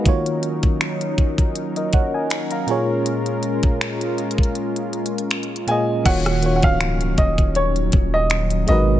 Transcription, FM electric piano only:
0, 0, Header, 1, 2, 480
1, 0, Start_track
1, 0, Key_signature, -6, "minor"
1, 0, Tempo, 750000
1, 36, Time_signature, 4, 2, 24, 8
1, 5754, End_track
2, 0, Start_track
2, 0, Title_t, "FM electric piano"
2, 0, Program_c, 0, 5
2, 0, Control_c, 0, 64, 127
2, 24, Note_on_c, 0, 51, 83
2, 32, Note_on_c, 0, 58, 81
2, 40, Note_on_c, 0, 65, 77
2, 45, Control_c, 0, 64, 0
2, 47, Note_on_c, 0, 66, 77
2, 54, Note_on_c, 0, 73, 96
2, 155, Control_c, 0, 64, 127
2, 711, Note_off_c, 0, 51, 0
2, 715, Note_off_c, 0, 58, 0
2, 719, Note_off_c, 0, 65, 0
2, 723, Note_off_c, 0, 66, 0
2, 726, Note_off_c, 0, 73, 0
2, 1131, Note_on_c, 0, 75, 58
2, 1136, Note_on_c, 0, 70, 48
2, 1234, Note_off_c, 0, 75, 0
2, 1236, Note_off_c, 0, 70, 0
2, 1240, Note_on_c, 0, 78, 65
2, 1245, Note_on_c, 0, 73, 54
2, 1362, Note_off_c, 0, 78, 0
2, 1364, Note_off_c, 0, 73, 0
2, 1372, Note_on_c, 0, 80, 67
2, 1376, Note_on_c, 0, 75, 53
2, 1597, Note_off_c, 0, 80, 0
2, 1599, Note_off_c, 0, 75, 0
2, 1610, Note_on_c, 0, 82, 58
2, 1614, Note_on_c, 0, 77, 51
2, 1706, Note_on_c, 0, 46, 86
2, 1713, Note_on_c, 0, 58, 77
2, 1721, Note_on_c, 0, 65, 76
2, 1725, Control_c, 0, 64, 0
2, 1728, Note_on_c, 0, 68, 79
2, 1736, Note_on_c, 0, 73, 95
2, 1836, Note_off_c, 0, 82, 0
2, 1838, Note_off_c, 0, 77, 0
2, 1844, Control_c, 0, 64, 127
2, 2483, Note_off_c, 0, 46, 0
2, 2486, Note_off_c, 0, 58, 0
2, 2490, Note_off_c, 0, 65, 0
2, 2494, Note_off_c, 0, 68, 0
2, 2498, Note_off_c, 0, 73, 0
2, 3626, Note_on_c, 0, 46, 80
2, 3634, Note_on_c, 0, 58, 77
2, 3641, Note_on_c, 0, 65, 74
2, 3648, Note_on_c, 0, 68, 74
2, 3656, Note_on_c, 0, 75, 92
2, 3806, Note_off_c, 0, 46, 0
2, 3810, Note_off_c, 0, 58, 0
2, 3814, Note_off_c, 0, 65, 0
2, 3817, Note_off_c, 0, 68, 0
2, 3821, Note_off_c, 0, 75, 0
2, 3864, Note_on_c, 0, 51, 72
2, 3871, Note_on_c, 0, 58, 65
2, 3879, Note_on_c, 0, 65, 65
2, 3884, Control_c, 0, 64, 0
2, 3888, Note_on_c, 0, 66, 66
2, 3895, Note_on_c, 0, 73, 80
2, 4006, Control_c, 0, 64, 127
2, 4045, Note_off_c, 0, 51, 0
2, 4049, Note_off_c, 0, 58, 0
2, 4053, Note_off_c, 0, 65, 0
2, 4057, Note_off_c, 0, 66, 0
2, 4060, Note_off_c, 0, 73, 0
2, 4105, Note_on_c, 0, 51, 68
2, 4112, Note_on_c, 0, 58, 61
2, 4120, Note_on_c, 0, 65, 64
2, 4127, Note_on_c, 0, 66, 68
2, 4133, Note_on_c, 0, 73, 75
2, 4791, Note_off_c, 0, 51, 0
2, 4795, Note_off_c, 0, 58, 0
2, 4799, Note_off_c, 0, 65, 0
2, 4803, Note_off_c, 0, 66, 0
2, 4806, Note_off_c, 0, 73, 0
2, 5547, Note_on_c, 0, 56, 77
2, 5554, Note_on_c, 0, 63, 70
2, 5561, Note_on_c, 0, 66, 73
2, 5565, Control_c, 0, 64, 0
2, 5569, Note_on_c, 0, 70, 68
2, 5577, Note_on_c, 0, 71, 82
2, 5683, Control_c, 0, 64, 127
2, 5754, Note_off_c, 0, 56, 0
2, 5754, Note_off_c, 0, 63, 0
2, 5754, Note_off_c, 0, 66, 0
2, 5754, Note_off_c, 0, 70, 0
2, 5754, Note_off_c, 0, 71, 0
2, 5754, End_track
0, 0, End_of_file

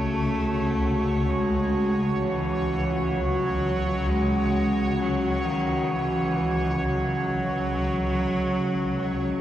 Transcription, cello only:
0, 0, Header, 1, 2, 480
1, 0, Start_track
1, 0, Tempo, 500000
1, 9028, End_track
2, 0, Start_track
2, 0, Title_t, "Cello"
2, 0, Program_c, 0, 42
2, 0, Note_on_c, 0, 57, 101
2, 1246, Note_on_c, 0, 56, 94
2, 1260, Note_off_c, 0, 57, 0
2, 2125, Note_on_c, 0, 52, 81
2, 2139, Note_off_c, 0, 56, 0
2, 3020, Note_on_c, 0, 54, 95
2, 3035, Note_off_c, 0, 52, 0
2, 3919, Note_on_c, 0, 56, 90
2, 3933, Note_off_c, 0, 54, 0
2, 4792, Note_off_c, 0, 56, 0
2, 4798, Note_on_c, 0, 54, 84
2, 5235, Note_on_c, 0, 51, 79
2, 5249, Note_off_c, 0, 54, 0
2, 5681, Note_on_c, 0, 52, 79
2, 5696, Note_off_c, 0, 51, 0
2, 6567, Note_on_c, 0, 54, 86
2, 6582, Note_off_c, 0, 52, 0
2, 9028, Note_off_c, 0, 54, 0
2, 9028, End_track
0, 0, End_of_file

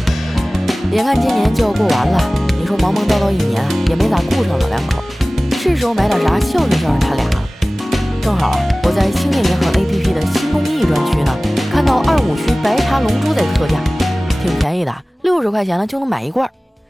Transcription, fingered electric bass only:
0, 0, Header, 1, 3, 480
1, 0, Start_track
1, 0, Tempo, 605449
1, 59, Time_signature, 4, 2, 24, 8
1, 11604, End_track
2, 0, Start_track
2, 0, Title_t, "Fingered electric bass"
2, 0, Program_c, 0, 33
2, 60, Note_on_c, 0, 39, 81
2, 372, Note_off_c, 0, 39, 0
2, 429, Note_on_c, 0, 42, 80
2, 520, Note_off_c, 0, 42, 0
2, 665, Note_on_c, 0, 42, 76
2, 758, Note_off_c, 0, 42, 0
2, 905, Note_on_c, 0, 39, 78
2, 997, Note_off_c, 0, 39, 0
2, 1150, Note_on_c, 0, 51, 77
2, 1240, Note_off_c, 0, 51, 0
2, 1387, Note_on_c, 0, 44, 80
2, 1589, Note_off_c, 0, 44, 0
2, 1619, Note_on_c, 0, 39, 83
2, 1713, Note_off_c, 0, 39, 0
2, 1851, Note_on_c, 0, 37, 86
2, 2060, Note_off_c, 0, 37, 0
2, 2210, Note_on_c, 0, 51, 83
2, 2323, Note_off_c, 0, 51, 0
2, 2440, Note_on_c, 0, 37, 78
2, 2648, Note_off_c, 0, 37, 0
2, 2690, Note_on_c, 0, 44, 77
2, 2931, Note_off_c, 0, 44, 0
2, 2931, Note_on_c, 0, 42, 87
2, 3043, Note_off_c, 0, 42, 0
2, 3175, Note_on_c, 0, 51, 82
2, 3376, Note_off_c, 0, 51, 0
2, 3406, Note_on_c, 0, 42, 80
2, 3654, Note_off_c, 0, 42, 0
2, 3654, Note_on_c, 0, 37, 87
2, 3890, Note_off_c, 0, 37, 0
2, 3890, Note_on_c, 0, 34, 83
2, 4204, Note_off_c, 0, 34, 0
2, 4263, Note_on_c, 0, 37, 81
2, 4354, Note_off_c, 0, 37, 0
2, 4503, Note_on_c, 0, 37, 80
2, 4594, Note_off_c, 0, 37, 0
2, 4747, Note_on_c, 0, 34, 82
2, 4837, Note_off_c, 0, 34, 0
2, 4977, Note_on_c, 0, 46, 80
2, 5071, Note_off_c, 0, 46, 0
2, 5219, Note_on_c, 0, 39, 82
2, 5423, Note_off_c, 0, 39, 0
2, 5461, Note_on_c, 0, 34, 88
2, 5553, Note_off_c, 0, 34, 0
2, 5696, Note_on_c, 0, 34, 89
2, 5790, Note_off_c, 0, 34, 0
2, 5800, Note_on_c, 0, 32, 92
2, 5916, Note_off_c, 0, 32, 0
2, 6044, Note_on_c, 0, 44, 87
2, 6158, Note_off_c, 0, 44, 0
2, 6288, Note_on_c, 0, 30, 80
2, 6492, Note_off_c, 0, 30, 0
2, 6527, Note_on_c, 0, 36, 83
2, 6768, Note_off_c, 0, 36, 0
2, 6768, Note_on_c, 0, 37, 89
2, 6880, Note_off_c, 0, 37, 0
2, 7008, Note_on_c, 0, 44, 76
2, 7212, Note_off_c, 0, 44, 0
2, 7250, Note_on_c, 0, 41, 77
2, 7467, Note_off_c, 0, 41, 0
2, 7491, Note_on_c, 0, 39, 81
2, 7722, Note_off_c, 0, 39, 0
2, 7725, Note_on_c, 0, 39, 85
2, 8041, Note_off_c, 0, 39, 0
2, 8107, Note_on_c, 0, 42, 80
2, 8197, Note_off_c, 0, 42, 0
2, 8343, Note_on_c, 0, 42, 79
2, 8435, Note_off_c, 0, 42, 0
2, 8590, Note_on_c, 0, 39, 82
2, 8679, Note_off_c, 0, 39, 0
2, 8820, Note_on_c, 0, 51, 78
2, 8914, Note_off_c, 0, 51, 0
2, 9071, Note_on_c, 0, 44, 84
2, 9271, Note_off_c, 0, 44, 0
2, 9307, Note_on_c, 0, 39, 88
2, 9398, Note_off_c, 0, 39, 0
2, 9548, Note_on_c, 0, 37, 87
2, 9750, Note_off_c, 0, 37, 0
2, 9891, Note_on_c, 0, 51, 82
2, 10005, Note_off_c, 0, 51, 0
2, 10136, Note_on_c, 0, 37, 80
2, 10339, Note_off_c, 0, 37, 0
2, 10379, Note_on_c, 0, 44, 75
2, 10618, Note_off_c, 0, 44, 0
2, 10618, Note_on_c, 0, 42, 91
2, 10730, Note_off_c, 0, 42, 0
2, 10854, Note_on_c, 0, 51, 84
2, 11059, Note_off_c, 0, 51, 0
2, 11097, Note_on_c, 0, 42, 87
2, 11340, Note_off_c, 0, 42, 0
2, 11340, Note_on_c, 0, 36, 90
2, 11581, Note_off_c, 0, 36, 0
2, 11604, End_track
3, 0, Start_track
3, 0, Title_t, "Muted fingered electric bass strokes"
3, 1015, Note_on_c, 9, 29, 34
3, 1094, Note_off_c, 9, 29, 0
3, 2099, Note_on_c, 9, 29, 33
3, 2178, Note_off_c, 9, 29, 0
3, 3063, Note_on_c, 9, 29, 34
3, 3142, Note_off_c, 9, 29, 0
3, 4849, Note_on_c, 9, 29, 36
3, 4929, Note_off_c, 9, 29, 0
3, 8698, Note_on_c, 9, 29, 38
3, 8777, Note_off_c, 9, 29, 0
3, 9791, Note_on_c, 9, 29, 36
3, 9871, Note_off_c, 9, 29, 0
3, 10745, Note_on_c, 9, 29, 35
3, 10825, Note_off_c, 9, 29, 0
3, 11604, End_track
0, 0, End_of_file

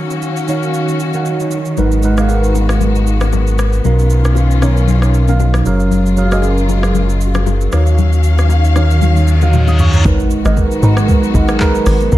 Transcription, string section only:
0, 0, Header, 1, 2, 480
1, 0, Start_track
1, 0, Tempo, 517241
1, 1648, Time_signature, 4, 2, 24, 8
1, 11294, End_track
2, 0, Start_track
2, 0, Title_t, "String section"
2, 0, Program_c, 0, 48
2, 0, Note_on_c, 0, 51, 81
2, 0, Note_on_c, 0, 54, 70
2, 0, Note_on_c, 0, 61, 73
2, 0, Note_on_c, 0, 66, 88
2, 1611, Note_off_c, 0, 54, 0
2, 1626, Note_off_c, 0, 61, 0
2, 1626, Note_off_c, 0, 66, 0
2, 1649, Note_on_c, 0, 59, 74
2, 1649, Note_on_c, 0, 66, 83
2, 1651, Note_on_c, 0, 56, 74
2, 3530, Note_off_c, 0, 51, 0
2, 3549, Note_off_c, 0, 66, 0
2, 3550, Note_off_c, 0, 56, 0
2, 3570, Note_on_c, 0, 51, 80
2, 3571, Note_on_c, 0, 65, 88
2, 3572, Note_on_c, 0, 61, 74
2, 5213, Note_off_c, 0, 59, 0
2, 5232, Note_off_c, 0, 51, 0
2, 5232, Note_off_c, 0, 65, 0
2, 5233, Note_off_c, 0, 61, 0
2, 5251, Note_on_c, 0, 65, 89
2, 5252, Note_on_c, 0, 49, 80
2, 5253, Note_on_c, 0, 54, 69
2, 5253, Note_on_c, 0, 56, 73
2, 7150, Note_off_c, 0, 65, 0
2, 7151, Note_off_c, 0, 49, 0
2, 7151, Note_off_c, 0, 56, 0
2, 7166, Note_on_c, 0, 51, 81
2, 7167, Note_on_c, 0, 61, 77
2, 7167, Note_on_c, 0, 77, 85
2, 9293, Note_off_c, 0, 54, 0
2, 9305, Note_off_c, 0, 51, 0
2, 9306, Note_off_c, 0, 61, 0
2, 9306, Note_off_c, 0, 77, 0
2, 9329, Note_on_c, 0, 54, 78
2, 9330, Note_on_c, 0, 56, 77
2, 9331, Note_on_c, 0, 51, 83
2, 9331, Note_on_c, 0, 59, 77
2, 9331, Note_on_c, 0, 66, 97
2, 11230, Note_off_c, 0, 51, 0
2, 11230, Note_off_c, 0, 56, 0
2, 11230, Note_off_c, 0, 66, 0
2, 11247, Note_on_c, 0, 51, 86
2, 11247, Note_on_c, 0, 61, 79
2, 11247, Note_on_c, 0, 65, 97
2, 11294, Note_off_c, 0, 51, 0
2, 11294, Note_off_c, 0, 54, 0
2, 11294, Note_off_c, 0, 59, 0
2, 11294, Note_off_c, 0, 61, 0
2, 11294, Note_off_c, 0, 65, 0
2, 11294, End_track
0, 0, End_of_file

